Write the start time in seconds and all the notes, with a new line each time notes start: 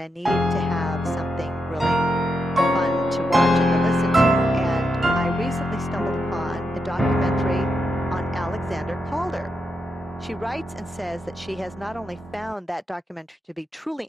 0.25 F1 F2 G#4 F5 G#5
1.05 F3 C4 F4
1.80 F1 F2 A#4 F5 A#5
2.56 F3 C#4 F4 C#5 A#5 C#6
3.32 F1 F2 G#3 C4 F4 C5 G#5 C6
4.14 C1 C2 A#3 C4 G4 E5 C6 E6
5.03 F1 F2 F5 C6 F6
5.97 G#3 C4 F4
6.99 F1 C2 F3 G#3 C4 F4